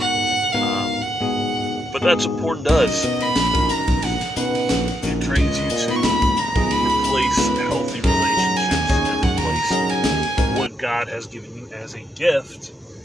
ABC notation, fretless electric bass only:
X:1
M:4/4
L:1/16
Q:"Swing 16ths" 1/4=90
K:Gb
V:1 name="Fretless electric bass" clef=bass
z16 | C,, z C,2 B,,, B,,, z C,, B,,, z C,2 B,,, z B,,,2 | D,,2 B,, z D,, D,, z C,, D,,4 D,, z D, z | G,, z G,2 E,, E,, z G,, E,, z G,2 E,, z A,,2 |]